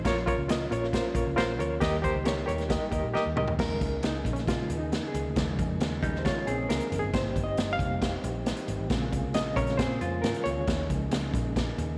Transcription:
0.05 picked electric bass A#1, reed electric piano A#2 F4 A#4 C#5, tonewheel organ F3 A#3 C#4 F4, kick, snare, closed hi-hat, muted conga
0.26 reed electric piano F4 A#4 C#5, kick, closed hi-hat, muted conga
0.38 picked electric bass C#2
0.49 reed electric piano F4 A#4 D#5, snare, closed hi-hat, high conga
0.71 picked electric bass A#1, reed electric piano F4 A#4 C#5, closed hi-hat, low conga
0.84 snare
0.93 reed electric piano F4 A#4 C5, kick, snare, closed hi-hat
1.15 picked electric bass A#1, reed electric piano F4 A#4 C#5, kick, closed hi-hat, muted conga
1.27 picked electric bass C#2
1.36 picked electric bass A#1, reed electric piano F4 A#4 C5, snare, closed hi-hat, high conga
1.59 picked electric bass D2, reed electric piano F4 A#4 C#5, closed hi-hat, high conga
1.80 picked electric bass D#2, reed electric piano D#3 G4 A#4 D#5, tonewheel organ G3 D#4 G4, kick, snare, closed hi-hat, muted conga
2.02 reed electric piano G4 A#4 C5, kick, closed hi-hat, muted conga
2.15 picked electric bass C#2
2.24 reed electric piano G4 A#4 C#5, snare, closed hi-hat, high conga
2.46 picked electric bass D#2, reed electric piano G4 A#4 C#5, closed hi-hat, low conga
2.58 snare, closed hi-hat
2.69 reed electric piano G4 A#4 D#5, kick, snare, closed hi-hat
2.91 picked electric bass D#2, reed electric piano G4 A#4 D#5, kick, closed hi-hat, muted conga
3.04 picked electric bass A#2
3.14 reed electric piano G4 A#4 D#5, snare, high conga
3.26 picked electric bass D#2, high conga
3.36 picked electric bass C#2, reed electric piano G4 A#4 D#5, mid tom, high conga
3.48 picked electric bass D2, floor tom
3.59 picked electric bass D#2, reed electric piano C#3 F3 G#3 A#4, tonewheel organ C#3 A#3 D#4 G#4, kick, snare, crash, muted conga
3.81 picked electric bass C#2, kick, closed hi-hat, muted conga
4.03 picked electric bass C#2, reed electric piano D#4, snare, closed hi-hat, high conga
4.25 picked electric bass A#1, kick, closed hi-hat, low conga
4.33 reed electric piano C#4, closed hi-hat
4.38 snare
4.47 reed electric piano C#3 F3 G#3 F4, kick, snare, closed hi-hat
4.70 picked electric bass D#2, closed hi-hat, muted conga, low conga
4.78 reed electric piano D#4
4.92 snare, closed hi-hat, high conga
5.08 reed electric piano G#4
5.14 picked electric bass C#2, closed hi-hat, high conga
5.26 picked electric bass D2
5.35 picked electric bass D#2, reed electric piano C#3 F3 G#3, kick, snare, closed hi-hat, muted conga
5.59 picked electric bass F2, kick, closed hi-hat, muted conga
5.80 picked electric bass D#2, snare, closed hi-hat, high conga
6.03 picked electric bass D#2, hollow-body jazz guitar G3 D#4, kick, closed hi-hat, low conga
6.15 reed electric piano C5, snare
6.25 picked electric bass D#3, hollow-body jazz guitar G#3 F4, reed electric piano C#5, kick, snare, closed hi-hat, low conga
6.47 picked electric bass A#1, hollow-body jazz guitar C4 G#4, closed hi-hat
6.69 picked electric bass C#2, reed electric piano A#4, snare, closed hi-hat, high conga
6.80 closed hi-hat
6.92 picked electric bass F#1, closed hi-hat, high conga
6.99 picked electric bass G1, reed electric piano G#4
7.13 picked electric bass G#1, reed electric piano C3 G3 A#3 C5, tonewheel organ G3 C4 G4, kick, snare, closed hi-hat, muted conga
7.36 picked electric bass G1, kick, closed hi-hat, muted conga
7.44 reed electric piano D#5
7.57 picked electric bass G1, snare, closed hi-hat, high conga
7.73 reed electric piano F5
7.79 picked electric bass F1, reed electric piano C3 G3 A#3, kick, closed hi-hat, low conga
8.02 kick, snare, closed hi-hat
8.24 picked electric bass A#1, closed hi-hat, muted conga, low conga
8.46 snare, closed hi-hat, high conga
8.57 closed hi-hat
8.68 picked electric bass G#1, closed hi-hat, high conga
8.79 picked electric bass A1
8.90 picked electric bass A#1, reed electric piano C#3 G#3 C4, tonewheel organ C#3 A#3 F4 G#4, kick, snare, closed hi-hat, muted conga
9.13 picked electric bass C2, kick, closed hi-hat, muted conga
9.34 picked electric bass A#1, reed electric piano D#5, snare, closed hi-hat, high conga
9.56 picked electric bass A#1, reed electric piano C#3 G#3 C4 C#5, hollow-body jazz guitar C#4 A#4, kick, closed hi-hat, low conga
9.67 snare, closed hi-hat
9.78 picked electric bass A#2, hollow-body jazz guitar C4 G#4, reed electric piano C5, kick, snare, closed hi-hat, low conga
10.01 picked electric bass F2, hollow-body jazz guitar G#3 F4, closed hi-hat, muted conga
10.22 picked electric bass G#2, reed electric piano A#4, snare, closed hi-hat, high conga
10.34 closed hi-hat
10.44 picked electric bass C#2, reed electric piano C#5, closed hi-hat, high conga
10.57 picked electric bass D2
10.67 picked electric bass D#2, tonewheel organ C#3 D#4, kick, snare, closed hi-hat, muted conga
10.89 picked electric bass C#2, reed electric piano F3 G#3 C#4, kick, closed hi-hat, muted conga
11.11 picked electric bass C#2, snare, closed hi-hat, high conga
11.34 picked electric bass A#1, kick, closed hi-hat, low conga
11.56 kick, snare, closed hi-hat
11.78 picked electric bass D#2, closed hi-hat, muted conga, low conga

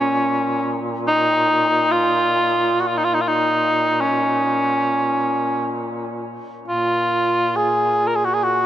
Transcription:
Already playing: duduk A#2, cor anglais C#4
1.07 cor anglais D#4
1.91 cor anglais F4
2.80 cor anglais F#4
2.87 cor anglais F4
2.97 cor anglais D#4
3.04 cor anglais F4
3.14 cor anglais D#4
3.21 cor anglais F4
3.27 cor anglais D#4
4.01 cor anglais C#4
6.66 duduk A#2, cor anglais F4
7.56 cor anglais G#4
8.07 cor anglais A#4
8.15 cor anglais G#4
8.25 cor anglais F#4
8.34 cor anglais G#4
8.43 cor anglais F#4

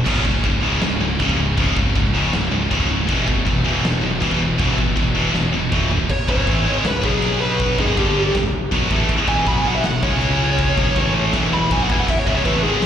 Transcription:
0.06 fingered electric bass C#1, distorted electric guitar C#2 G#2 C#3, kick, china, crash
0.25 distorted electric guitar C#2 G#2, kick
0.44 fingered electric bass C#1, distorted electric guitar C#2 G#2, kick, china
0.63 fingered electric bass C#1, distorted electric guitar C#2 G#2 C#3
0.82 fingered electric bass C#1, distorted electric guitar C#2 G#2, snare, china
1.01 fingered electric bass C#1, distorted electric guitar C#2 G#2
1.20 fingered electric bass C#1, distorted electric guitar C#2 G#2 C#3, kick, china
1.29 kick
1.39 distorted electric guitar C#2 G#2
1.57 fingered electric bass C#1, distorted electric guitar C#2 G#2 C#3, kick, china
1.77 fingered electric bass C#1, distorted electric guitar C#2 G#2, kick
1.95 fingered electric bass C#1, distorted electric guitar C#2 G#2, kick, china
2.14 distorted electric guitar C#2 G#2 C#3
2.33 fingered electric bass C#1, distorted electric guitar C#2 G#2, snare, china
2.52 fingered electric bass C#1, distorted electric guitar C#2 G#2
2.71 fingered electric bass C#1, distorted electric guitar C#2 G#2 C#3, kick, china
2.80 kick
2.89 distorted electric guitar C#2 G#2
3.07 fingered electric bass E1, distorted electric guitar E2 B2 E3, kick, china
3.26 distorted electric guitar E2 B2, kick
3.45 fingered electric bass E1, distorted electric guitar E2 B2, kick, china
3.64 fingered electric bass E1, distorted electric guitar E2 B2 E3
3.83 fingered electric bass E1, distorted electric guitar E2 B2, snare, china
4.01 fingered electric bass E1, distorted electric guitar E2 B2
4.20 fingered electric bass E1, distorted electric guitar E2 B2 E3, kick, china
4.31 kick
4.39 distorted electric guitar E2 B2
4.58 fingered electric bass E1, distorted electric guitar E2 B2 E3, kick, china
4.77 fingered electric bass E1, distorted electric guitar E2 B2, kick
4.96 fingered electric bass E1, distorted electric guitar E2 B2, kick, china
5.15 distorted electric guitar E2 B2 E3
5.34 fingered electric bass E1, distorted electric guitar E2 B2, snare
5.53 fingered electric bass E1, distorted electric guitar E2 B2
5.72 fingered electric bass D#1, distorted electric guitar E2 B2 E3, kick, mid tom
5.91 distorted electric guitar E2 B2, floor tom
6.10 lead electric guitar C#5, kick, crash, china
6.28 fingered electric bass C#1, distorted electric guitar C#2 G#2 C#3, lead electric guitar C#5, kick
6.47 fingered electric bass A1, distorted electric guitar A2 E3 A3, kick, china
6.65 fingered electric bass G#1, distorted electric guitar G#2 D#3 G#3
6.85 fingered electric bass C#1, distorted electric guitar C#2 G#2, lead electric guitar B4, snare, china
7.03 fingered electric bass B1, distorted electric guitar B2 F#3 B3, lead electric guitar G#4, kick
7.22 china
7.42 lead electric guitar B4
7.60 kick, china
7.78 fingered electric bass G#1, distorted electric guitar G#2 D#3 G#3, lead electric guitar G#4, kick
7.97 fingered electric bass G1, distorted electric guitar G2 D3 G3, lead electric guitar G4, kick, china
8.35 fingered electric bass C#1, distorted electric guitar C#2 G#2, kick, snare, china
8.72 fingered electric bass B1, distorted electric guitar B2 F#3 B3, kick, china
8.91 fingered electric bass A1, distorted electric guitar A2 E3 A3, kick
9.09 kick, china
9.28 fingered electric bass E1, distorted electric guitar E2 B2 E3, lead electric guitar G#5, kick
9.46 fingered electric bass B1, distorted electric guitar B2 F#3 B3, lead electric guitar B5, kick, china
9.58 lead electric guitar G#5
9.65 fingered electric bass B1, distorted electric guitar B2 F#3 B3, lead electric guitar F#5
9.75 lead electric guitar E5
9.84 fingered electric bass E1, distorted electric guitar E2 B2, lead electric guitar F#5, snare, china
10.03 fingered electric bass C#2, distorted electric guitar C#3 G#3 C#4, lead electric guitar C#5, kick
10.21 china
10.58 kick, china
10.77 fingered electric bass B1, distorted electric guitar B2 F#3 B3, kick
10.96 fingered electric bass A1, distorted electric guitar A2 E3 A3, kick, china
11.33 fingered electric bass E1, distorted electric guitar E2 B2 E3, kick, snare, china
11.54 lead electric guitar B5
11.71 fingered electric bass B1, distorted electric guitar B2 F#3 B3, lead electric guitar G#5, kick, china
11.82 lead electric guitar F#5
11.90 fingered electric bass E1, distorted electric guitar E2 B2 E3, lead electric guitar G#5, kick
12.00 lead electric guitar F#5
12.08 lead electric guitar E5, kick, crash, china
12.19 lead electric guitar C#5
12.26 fingered electric bass C#1, distorted electric guitar C#2 G#2 C#3, lead electric guitar E5, kick
12.35 lead electric guitar C#5
12.45 fingered electric bass A1, distorted electric guitar A2 E3 A3, lead electric guitar B4, kick, china
12.63 fingered electric bass G#1, distorted electric guitar G#2 D#3 G#3, lead electric guitar G#4
12.82 distorted electric guitar C#2 G#2, snare, china

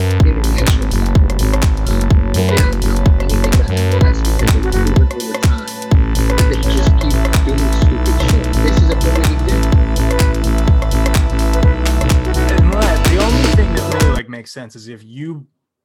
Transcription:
Already playing: fm bass F#2, ambient pad A3 F#4 C#5, analog synth pad B4 A5
0.11 closed hi-hat
0.20 fm bass A1, kick
0.44 open hi-hat
0.58 fm bass A1, cross-stick, closed hi-hat
0.67 kick, clap
0.82 closed hi-hat
0.91 fm bass F#1, open hi-hat
1.06 closed hi-hat
1.15 kick
1.30 cross-stick, closed hi-hat
1.39 fm bass G#1, open hi-hat
1.54 cross-stick, closed hi-hat
1.62 kick, clap
1.77 closed hi-hat
1.87 fm bass F#1, open hi-hat
2.01 closed hi-hat
2.10 kick
2.34 fm bass F#2, open hi-hat
2.49 flute B4, cross-stick, closed hi-hat
2.58 fm bass F#1, kick, clap
2.73 closed hi-hat
2.82 fm bass F#1, open hi-hat
2.96 closed hi-hat
3.06 kick
3.20 cross-stick, closed hi-hat
3.29 fm bass F#1, open hi-hat
3.44 cross-stick, closed hi-hat
3.53 kick, clap
3.68 fm bass F#2, closed hi-hat
3.77 open hi-hat
3.92 flute B4, closed hi-hat
4.01 fm bass A1, flute B4, kick
4.25 open hi-hat
4.39 fm bass A1, cross-stick, closed hi-hat
4.48 kick, clap
4.63 flute F#4, closed hi-hat
4.72 fm bass F#1, flute F#4, open hi-hat
4.87 closed hi-hat
4.96 kick
5.11 cross-stick, closed hi-hat
5.20 open hi-hat
5.35 cross-stick, closed hi-hat
5.43 kick, clap
5.58 closed hi-hat
5.68 open hi-hat
5.82 closed hi-hat
5.91 fm bass A1, ambient pad E4 B4, kick
6.15 fm bass A1, open hi-hat
6.30 flute B4, cross-stick, closed hi-hat
6.39 fm bass A1, kick, clap
6.46 analog synth pad E5
6.54 closed hi-hat
6.63 fm bass A1, flute C#5, open hi-hat
6.77 flute C#5, closed hi-hat
6.87 kick
7.01 cross-stick, closed hi-hat
7.10 fm bass A1, open hi-hat
7.25 cross-stick, closed hi-hat
7.34 kick, clap
7.49 fm bass A1, closed hi-hat
7.58 open hi-hat
7.73 closed hi-hat
7.82 fm bass B1, kick
8.06 open hi-hat
8.20 fm bass B1, cross-stick, closed hi-hat
8.29 fm bass B1, kick, clap
8.44 closed hi-hat
8.53 fm bass A1, open hi-hat
8.68 closed hi-hat
8.77 kick
8.92 cross-stick, closed hi-hat
9.01 fm bass B1, open hi-hat
9.16 cross-stick, closed hi-hat
9.24 kick, clap
9.39 closed hi-hat
9.49 fm bass A1, open hi-hat
9.63 closed hi-hat
9.72 fm bass A1, kick
9.96 fm bass A1, open hi-hat
10.11 flute B4, cross-stick, closed hi-hat
10.20 fm bass A1, kick, clap
10.35 closed hi-hat
10.44 fm bass A1, open hi-hat
10.58 closed hi-hat
10.68 kick
10.82 cross-stick, closed hi-hat
10.91 fm bass A1, open hi-hat
11.06 cross-stick, closed hi-hat
11.15 kick, clap
11.30 fm bass A1, closed hi-hat
11.39 open hi-hat
11.53 flute B4, closed hi-hat
11.63 fm bass B1, flute B4, kick
11.86 clap, open hi-hat
12.01 fm bass B1, cross-stick, closed hi-hat
12.10 fm bass B1, kick, clap
12.25 flute F#4, closed hi-hat
12.34 fm bass B1, flute F#4, open hi-hat
12.49 closed hi-hat
12.58 fm bass A1, kick, reverse cymbal
12.73 cross-stick, closed hi-hat
12.82 snare, open hi-hat
12.96 closed hi-hat
13.05 fm bass A1, kick, snare, clap
13.20 snare, closed hi-hat
13.29 fm bass B1, open hi-hat
13.44 snare, closed hi-hat
13.53 fm bass F#1, ambient pad A3 F#4 C#5, kick
13.77 wobble bass F#2, open hi-hat
13.92 flute B4, cross-stick, closed hi-hat
14.01 fm bass F#1, kick, clap
14.15 closed hi-hat

